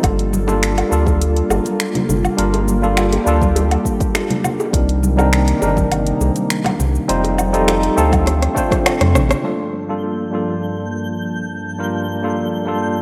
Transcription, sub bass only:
0, 0, Header, 1, 2, 480
1, 0, Start_track
1, 0, Key_signature, -2, "minor"
1, 0, Tempo, 588235
1, 26, Time_signature, 4, 2, 24, 8
1, 10620, End_track
2, 0, Start_track
2, 0, Title_t, "Sub bass"
2, 0, Program_c, 0, 38
2, 27, Note_on_c, 0, 31, 92
2, 679, Note_off_c, 0, 31, 0
2, 748, Note_on_c, 0, 38, 81
2, 1159, Note_off_c, 0, 38, 0
2, 1223, Note_on_c, 0, 31, 98
2, 1303, Note_off_c, 0, 31, 0
2, 1705, Note_on_c, 0, 31, 74
2, 1861, Note_off_c, 0, 31, 0
2, 1944, Note_on_c, 0, 31, 99
2, 2597, Note_off_c, 0, 31, 0
2, 2664, Note_on_c, 0, 38, 82
2, 3077, Note_off_c, 0, 38, 0
2, 3861, Note_on_c, 0, 36, 92
2, 4516, Note_off_c, 0, 36, 0
2, 4587, Note_on_c, 0, 31, 82
2, 4999, Note_off_c, 0, 31, 0
2, 5064, Note_on_c, 0, 36, 94
2, 5144, Note_off_c, 0, 36, 0
2, 5545, Note_on_c, 0, 36, 73
2, 5700, Note_off_c, 0, 36, 0
2, 5789, Note_on_c, 0, 29, 94
2, 6440, Note_off_c, 0, 29, 0
2, 6507, Note_on_c, 0, 38, 77
2, 6919, Note_off_c, 0, 38, 0
2, 7351, Note_on_c, 0, 41, 101
2, 7465, Note_on_c, 0, 33, 97
2, 7477, Note_off_c, 0, 41, 0
2, 7620, Note_off_c, 0, 33, 0
2, 10620, End_track
0, 0, End_of_file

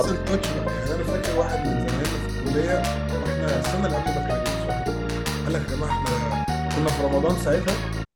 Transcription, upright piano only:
0, 0, Header, 1, 2, 480
1, 0, Start_track
1, 0, Key_signature, -6, "minor"
1, 0, Tempo, 402414
1, 54, Time_signature, 4, 2, 24, 8
1, 9604, End_track
2, 0, Start_track
2, 0, Title_t, "Upright piano"
2, 0, Program_c, 0, 0
2, 43, Note_on_c, 0, 55, 54
2, 45, Note_on_c, 0, 57, 53
2, 45, Note_on_c, 0, 72, 84
2, 52, Note_on_c, 0, 63, 66
2, 321, Note_on_c, 0, 74, 82
2, 334, Note_off_c, 0, 72, 0
2, 517, Note_on_c, 0, 75, 84
2, 535, Note_off_c, 0, 74, 0
2, 766, Note_off_c, 0, 55, 0
2, 767, Note_off_c, 0, 57, 0
2, 771, Note_off_c, 0, 63, 0
2, 794, Note_on_c, 0, 72, 92
2, 810, Note_off_c, 0, 75, 0
2, 1275, Note_on_c, 0, 55, 46
2, 1278, Note_on_c, 0, 57, 44
2, 1279, Note_on_c, 0, 63, 53
2, 1287, Note_on_c, 0, 74, 90
2, 1297, Note_off_c, 0, 72, 0
2, 1465, Note_off_c, 0, 55, 0
2, 1467, Note_off_c, 0, 57, 0
2, 1468, Note_off_c, 0, 63, 0
2, 1498, Note_on_c, 0, 75, 77
2, 1499, Note_off_c, 0, 74, 0
2, 1641, Note_on_c, 0, 79, 75
2, 1661, Note_off_c, 0, 75, 0
2, 1796, Note_off_c, 0, 79, 0
2, 1819, Note_on_c, 0, 78, 99
2, 1962, Note_on_c, 0, 54, 56
2, 1963, Note_on_c, 0, 58, 50
2, 1973, Note_on_c, 0, 63, 61
2, 2501, Note_off_c, 0, 78, 0
2, 2881, Note_off_c, 0, 54, 0
2, 2881, Note_off_c, 0, 58, 0
2, 2887, Note_off_c, 0, 63, 0
2, 2923, Note_on_c, 0, 56, 57
2, 2927, Note_on_c, 0, 62, 50
2, 2943, Note_on_c, 0, 65, 65
2, 3211, Note_on_c, 0, 77, 97
2, 3268, Note_off_c, 0, 56, 0
2, 3271, Note_off_c, 0, 62, 0
2, 3279, Note_off_c, 0, 65, 0
2, 3409, Note_on_c, 0, 74, 71
2, 3421, Note_off_c, 0, 77, 0
2, 3730, Note_on_c, 0, 71, 80
2, 3742, Note_off_c, 0, 74, 0
2, 3897, Note_off_c, 0, 71, 0
2, 3905, Note_on_c, 0, 73, 89
2, 4164, Note_on_c, 0, 54, 51
2, 4176, Note_on_c, 0, 61, 48
2, 4183, Note_on_c, 0, 65, 57
2, 4210, Note_on_c, 0, 75, 79
2, 4230, Note_off_c, 0, 73, 0
2, 4371, Note_on_c, 0, 78, 88
2, 4377, Note_off_c, 0, 75, 0
2, 4466, Note_off_c, 0, 54, 0
2, 4472, Note_off_c, 0, 61, 0
2, 4476, Note_off_c, 0, 65, 0
2, 4698, Note_on_c, 0, 80, 90
2, 4703, Note_off_c, 0, 78, 0
2, 4773, Note_off_c, 0, 80, 0
2, 4791, Note_on_c, 0, 80, 75
2, 4841, Note_on_c, 0, 78, 109
2, 4849, Note_off_c, 0, 80, 0
2, 5124, Note_on_c, 0, 75, 114
2, 5133, Note_off_c, 0, 78, 0
2, 5322, Note_on_c, 0, 54, 42
2, 5331, Note_on_c, 0, 61, 37
2, 5334, Note_on_c, 0, 65, 48
2, 5576, Note_off_c, 0, 54, 0
2, 5582, Note_off_c, 0, 61, 0
2, 5583, Note_off_c, 0, 65, 0
2, 5592, Note_on_c, 0, 78, 108
2, 5623, Note_off_c, 0, 75, 0
2, 5791, Note_off_c, 0, 78, 0
2, 5795, Note_on_c, 0, 56, 58
2, 5799, Note_on_c, 0, 62, 48
2, 5808, Note_on_c, 0, 65, 61
2, 5821, Note_on_c, 0, 70, 83
2, 6144, Note_off_c, 0, 56, 0
2, 6147, Note_off_c, 0, 62, 0
2, 6151, Note_off_c, 0, 65, 0
2, 6526, Note_off_c, 0, 70, 0
2, 7040, Note_on_c, 0, 82, 127
2, 7538, Note_on_c, 0, 80, 104
2, 7540, Note_off_c, 0, 82, 0
2, 7744, Note_off_c, 0, 80, 0
2, 7745, Note_on_c, 0, 78, 93
2, 8215, Note_off_c, 0, 78, 0
2, 8233, Note_on_c, 0, 78, 78
2, 8485, Note_on_c, 0, 54, 60
2, 8487, Note_on_c, 0, 61, 51
2, 8498, Note_on_c, 0, 65, 57
2, 8671, Note_off_c, 0, 78, 0
2, 8787, Note_off_c, 0, 54, 0
2, 8787, Note_off_c, 0, 61, 0
2, 8794, Note_off_c, 0, 65, 0
2, 9604, End_track
0, 0, End_of_file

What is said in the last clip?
السندوتش بقى. يعني أنا فاكر واحد من زمايلنا في الكلية وإحنا السنة اللي قبل بكالوريوس وإحنا في الكلية. قال لك يا جماعة إحنا كنا في رمضان ساعتها